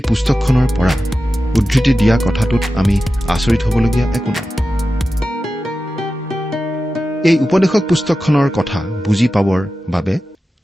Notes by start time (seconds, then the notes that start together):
0.04 G#1 G#3 B3 D#4 A#4 B4, kick, closed hi-hat
0.26 G4, closed hi-hat
0.47 G#4, closed hi-hat
0.69 closed hi-hat
0.80 G#4
0.91 clap, closed hi-hat
0.98 closed hi-hat
1.05 closed hi-hat
1.12 G#1 A#4, kick, closed hi-hat
1.34 B1, closed hi-hat
1.45 G#1
1.55 G#1, kick, closed hi-hat
1.61 closed hi-hat
1.66 closed hi-hat
1.72 closed hi-hat
1.77 E3 E4 G#4 B4, closed hi-hat
1.98 A#4, closed hi-hat
2.20 B4, closed hi-hat
2.42 closed hi-hat
2.52 G#4
2.63 clap, closed hi-hat
2.85 E1 G#4, kick, closed hi-hat
2.90 closed hi-hat
2.96 closed hi-hat
3.01 closed hi-hat
3.06 E1, kick, closed hi-hat
3.14 closed hi-hat
3.21 closed hi-hat
3.28 closed hi-hat
3.35 closed hi-hat
3.43 closed hi-hat
3.50 G#1 G#3 B3 D#4 A#4 B4, kick, closed hi-hat
3.71 G4, closed hi-hat
3.93 G#4, closed hi-hat
4.14 closed hi-hat
4.25 G#4
4.36 clap, closed hi-hat
4.43 closed hi-hat
4.50 closed hi-hat
4.57 G#1 A#4, kick, closed hi-hat
4.79 closed hi-hat
5.01 G#1, kick, closed hi-hat
5.06 closed hi-hat
5.12 closed hi-hat
5.17 closed hi-hat
5.22 D#3 G4 A#4
5.44 G#4
5.65 A#4
5.98 G4
6.30 G4
6.52 D#4
6.95 G#3 D#4 A#4 B4